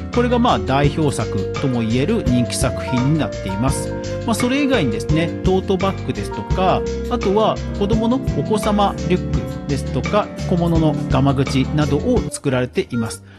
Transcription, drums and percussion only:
0.13 cross-stick, closed hi-hat, shaker
0.31 shaker
0.48 closed hi-hat, shaker
0.67 shaker
0.84 kick, closed hi-hat, shaker
1.02 shaker
1.20 closed hi-hat, shaker
1.38 shaker
1.55 cross-stick, closed hi-hat, shaker
1.73 shaker
1.90 closed hi-hat, shaker
2.09 shaker
2.26 kick, closed hi-hat, shaker
2.45 shaker
2.61 kick, closed hi-hat, shaker
2.80 shaker
2.97 cross-stick, closed hi-hat, shaker
3.15 shaker
3.32 closed hi-hat, shaker
3.50 shaker
3.68 kick, closed hi-hat, shaker
3.86 shaker
4.04 closed hi-hat, shaker
4.21 shaker
4.38 cross-stick, closed hi-hat, shaker
4.57 shaker
4.73 cross-stick, closed hi-hat, shaker
4.91 shaker
5.09 kick, closed hi-hat, shaker
5.28 shaker
5.45 kick, closed hi-hat, shaker
5.63 shaker
5.80 cross-stick, closed hi-hat, shaker
5.98 shaker
6.15 closed hi-hat, shaker
6.33 shaker
6.50 kick, closed hi-hat, shaker
6.68 shaker
6.86 closed hi-hat, shaker
7.04 shaker
7.21 cross-stick, closed hi-hat, shaker
7.39 shaker
7.56 closed hi-hat, shaker
7.75 shaker
7.93 kick, closed hi-hat, shaker
8.11 shaker
8.27 kick, closed hi-hat, shaker
8.45 shaker
8.62 cross-stick, closed hi-hat, shaker
8.80 shaker
8.98 closed hi-hat, shaker
9.16 shaker
9.33 kick, closed hi-hat, shaker
9.51 shaker
9.69 closed hi-hat, shaker
9.86 shaker
10.04 cross-stick, closed hi-hat, shaker
10.22 shaker
10.39 closed hi-hat, shaker
10.57 shaker
10.75 kick, closed hi-hat, shaker
10.93 shaker
11.10 kick, closed hi-hat, shaker
11.29 shaker
11.46 cross-stick, closed hi-hat, shaker
11.64 shaker
11.82 closed hi-hat, shaker
11.99 shaker
12.17 kick, closed hi-hat, shaker

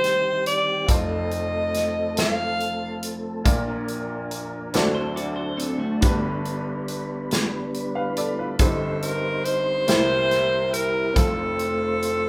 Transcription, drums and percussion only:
0.04 snare, closed hi-hat
0.46 closed hi-hat
0.88 kick, closed hi-hat
1.31 closed hi-hat
1.74 snare, closed hi-hat
2.17 snare, closed hi-hat
2.60 closed hi-hat
3.03 closed hi-hat
3.45 kick, closed hi-hat
3.88 closed hi-hat
4.31 closed hi-hat
4.74 snare, closed hi-hat
5.17 closed hi-hat
5.59 closed hi-hat
6.02 kick, closed hi-hat
6.45 closed hi-hat
6.88 closed hi-hat
7.31 snare, closed hi-hat
7.74 closed hi-hat
8.17 closed hi-hat
8.59 kick, closed hi-hat
9.02 closed hi-hat
9.45 closed hi-hat
9.88 snare, closed hi-hat
10.31 snare, closed hi-hat
10.74 closed hi-hat
11.16 kick, closed hi-hat
11.59 closed hi-hat
12.03 closed hi-hat

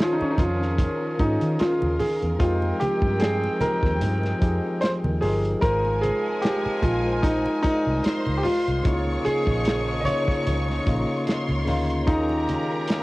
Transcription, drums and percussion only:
0.00 snare
0.21 muted conga
0.38 kick, closed hi-hat, high conga, low conga
0.62 snare
0.78 kick, closed hi-hat, muted conga, low conga
1.19 kick, closed hi-hat
1.41 closed hi-hat
1.59 snare, closed hi-hat, muted conga
1.82 muted conga, high conga
2.00 open hi-hat, low conga
2.22 closed hi-hat
2.40 kick, closed hi-hat
2.62 muted conga
2.81 closed hi-hat, high conga
3.02 kick
3.20 snare, closed hi-hat, muted conga
3.44 muted conga
3.61 closed hi-hat, high conga, low conga
3.83 kick, snare
4.01 closed hi-hat, muted conga, low conga
4.23 snare, muted conga
4.42 kick, closed hi-hat
4.82 snare, closed hi-hat
5.04 muted conga, high conga
5.22 open hi-hat, low conga
5.45 closed hi-hat
5.62 kick, closed hi-hat, muted conga
5.85 muted conga
6.03 closed hi-hat, high conga
6.42 snare, closed hi-hat, muted conga
6.66 muted conga
6.82 kick, closed hi-hat, high conga, low conga
7.23 kick, closed hi-hat, muted conga, low conga
7.46 muted conga
7.64 kick, closed hi-hat
8.04 snare, closed hi-hat
8.26 muted conga, high conga
8.45 open hi-hat, low conga
8.67 closed hi-hat
8.85 kick, closed hi-hat, muted conga
9.07 muted conga
9.26 closed hi-hat, high conga
9.47 kick
9.65 snare, closed hi-hat, muted conga
10.05 closed hi-hat, high conga, low conga
10.28 kick, snare
10.47 closed hi-hat, muted conga, low conga
10.68 snare, muted conga
10.87 kick, closed hi-hat
11.27 snare, closed hi-hat, muted conga
11.49 high conga
11.68 open hi-hat, low conga
11.90 closed hi-hat
12.07 kick, closed hi-hat, muted conga
12.29 muted conga
12.49 closed hi-hat, high conga
12.87 snare, closed hi-hat

